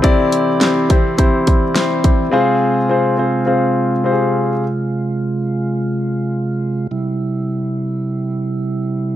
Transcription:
<<
  \new Staff \with { instrumentName = "Grand piano" } { \time 4/4 \key f \lydian \tempo 4 = 105 <c' e' g' d''>4 <c' e' g' c''>8 <c' e' g' c''>8 <c' e' g' c''>4 <c' e' g' c''>4 | <c' f' aes' c''>4 <c' f' aes' c''>8 <c' f' aes' c''>8 <c' f' aes' c''>4 <c' f' g' aes' c''>4 | r1 | r1 | }
  \new Staff \with { instrumentName = "Grand piano" } { \clef bass \time 4/4 \key f \lydian c4. r2 r8 | r1 | r1 | r1 | }
  \new Staff \with { instrumentName = "Tonewheel organ" } { \clef bass \time 4/4 \key f \lydian <e c' g'>1 | <c aes f'>1~ | <c aes f'>1 | <c g e'>1 | }
  \new DrumStaff \with { instrumentName = "Drums" } \drummode { \time 4/4 <hh bd>8 hh8 <hh sn>8 <hh bd>8 <hh bd>8 <hh bd>8 <hh sn>8 <hh bd>8 | r4 r4 r4 r4 | r4 r4 r4 r4 | r4 r4 r4 r4 | }
>>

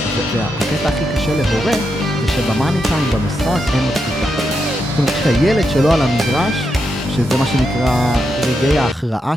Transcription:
<<
  \new Staff \with { instrumentName = "Lead electric guitar" } { \time 4/4 \key g \minor \tempo 4 = 107 r4 d''4. c''16 bes'8. g'8~ | g'4. r8 d''16 f''16 d''16 d''16 f''16 d''16 ees''8~ | ees''8 r8 d''16 c''16 d''16 f''16 d''16 c''16 d''16 f''16 g''4 | r4 bes''16 g''16 f''4 d''8 c''8 bes'8 | }
  \new Staff \with { instrumentName = "Distorted electric guitar" } { \clef bass \time 4/4 \key g \minor <g, d g>8 <g, d>8 <g, d g>8 <g, d>8 <g, d>8 <g, d g>8 <g, d>8 <g, d>8 | <g, d g>8 <g, d>8 <g, d g>8 <g, d>8 <g, d>8 <g, d g>8 <d a d'>8 <ees bes ees'>8 | <g, d g>8 <g, d>8 <g, d g>8 <g, d>8 <g, d>8 <g, d g>8 <g, d>8 <g, d>8 | <g, d g>8 <g, d>8 <g, d g>8 <g, d>8 <g, d>8 <g, d g>8 <ees bes ees'>8 <ees bes ees'>8 | }
  \new Staff \with { instrumentName = "Picked electric bass" } { \clef bass \time 4/4 \key g \minor g,,8 bes,,8 g,,8 g,,8 g,,8 g,,8 g,,4 | g,,8 g,,8 g,,8 g,,8 g,,8 c,8 d,8 ees,8 | g,,8 bes,,8 g,,8 g,,8 g,,8 g,,8 g,,4 | g,,8 g,,8 g,,8 g,,8 g,,8 d,8 ees,8 ees,8 | }
  \new DrumStaff \with { instrumentName = "Drums" } \drummode { \time 4/4 r4 <hho sn>16 sn16 bd8 <hho bd>8 bd8 <hho sn>4 | <hho bd>4 <hho sn>8 bd8 <hho bd>8 bd8 <hho sn>8 bd16 sn16 | <cymc hho>4 <hho sn>16 sn16 bd8 <hho bd>8 bd8 <hho sn>4 | <hho bd>4 <hho sn>8 bd8 <hho bd>8 bd8 <hho sn>8 bd8 | }
>>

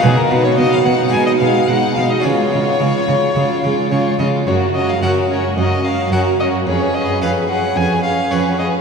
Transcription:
<<
  \new Staff \with { instrumentName = "Violin" } { \time 4/4 \key fis \major \tempo 4 = 109 gis'16 ais'16 b'16 cis''16 dis''16 eis''16 fis''8 gis''16 dis''16 eis''8 fis''8 eis''16 dis''16 | cis''2. cis''8 dis''8 | cis''8 dis''16 eis''16 fis''8 cis''8 dis''8 eis''8 fis''8 dis''8 | cis''8 dis''8 eis''8 fis''8 gis''8 eis''8 cis''8 dis''8 | }
  \new Staff \with { instrumentName = "Violin section" } { \time 4/4 \key fis \major gis'16 ais'16 b'16 cis''16 dis''16 eis''16 fis''8 gis''16 dis''16 eis''8 fis''8 eis''16 dis''16 | cis''2. r4 | ais'8 ais'8 ais'8 ais'8 ais'8 ais'8 ais'8 ais'8 | b'8 b'8 b'8 b'8 b'8 b'8 b'8 b'8 | }
  \new Staff \with { instrumentName = "Violin section" } { \time 4/4 \key fis \major dis'8 dis'8 dis'8 dis'8 dis'8 dis'8 dis'8 dis'8 | eis'8 eis'8 eis'8 eis'8 eis'8 eis'8 eis'8 eis'8 | fis'8 fis'8 fis'8 fis'8 fis'8 fis'8 fis'8 fis'8 | gis'8 gis'8 gis'8 gis'8 gis'8 gis'8 gis'8 gis'8 | }
  \new Staff \with { instrumentName = "Viola section" } { \time 4/4 \key fis \major b8 b8 b8 b8 gis8 gis8 gis8 gis8 | gis8 gis8 gis8 gis8 gis8 gis8 gis8 gis8 | cis'8 cis'8 cis'8 cis'8 cis'8 cis'8 cis'8 cis'8 | cis'8 cis'8 cis'8 cis'8 cis'8 cis'8 cis'8 cis'8 | }
  \new Staff \with { instrumentName = "Harpsichord" } { \time 4/4 \key fis \major <dis' fis' b'>2 <dis' gis'>2 | <cis' eis' gis'>1 | r4 <cis' fis' ais'>4 r4 <cis' fis' ais'>4 | r4 <cis' gis' b'>4 r4 <cis' gis' b'>4 | }
  \new Staff \with { instrumentName = "Harpsichord" } { \clef bass \time 4/4 \key fis \major b,8 b,8 b,8 b,8 b,8 b,8 b,8 b,8 | cis8 cis8 cis8 cis8 cis8 cis8 cis8 cis8 | fis,4 fis,4 fis,4 fis,4 | eis,4 eis,4 eis,4 eis,4 | }
  \new Staff \with { instrumentName = "Cello section" } { \clef bass \time 4/4 \key fis \major b,8 b,8 b,8 b,8 b,8 b,8 b,8 b,8 | cis8 cis8 cis8 cis8 cis8 cis8 cis8 cis8 | fis,4 fis,4 fis,4 fis,4 | eis,4 eis,4 eis,4 eis,4 | }
>>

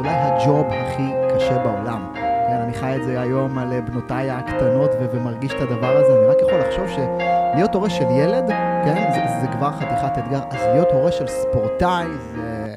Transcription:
<<
  \new Staff \with { instrumentName = "Harp" } { \time 3/4 \key aes \major \tempo 4 = 86 << { aes''4 g''4 f''4 | f''4 ees''2 | ees''4. des''8 c''4 | bes'4 f''2 |
aes''8. f''16 g''4 f''4 | f''4 ees''2 | } \\ { f''4 ees''4 des''4 | bes'4 bes'2 | c''4. bes'8 aes'4 | f'4 des''2 |
ees''8. des''16 ees''4 des''4 | c''4 c''4 r4 | } >> }
  \new Staff \with { instrumentName = "Harp" } { \time 3/4 \key aes \major <f,, f,>16 c16 aes16 c'16 aes'16 c'16 c''16 aes'16 des,16 aes,16 aes16 des'16 | <ees,, ees,>16 bes,16 g16 bes16 ees'16 g'16 ees'16 bes16 ees'16 g'16 ees'16 bes16 | <aes,, aes,>8 aes8 ees'8 c'8 aes8 c'8 | des,8 f8 des'8 bes8 f8 bes8 |
c,8 ees8 ees'8 aes8 des,8 <bes des'>8 | <ees,, ees,>8 aes8 c'8 aes'8 ees,8 <bes ees'>8 | }
>>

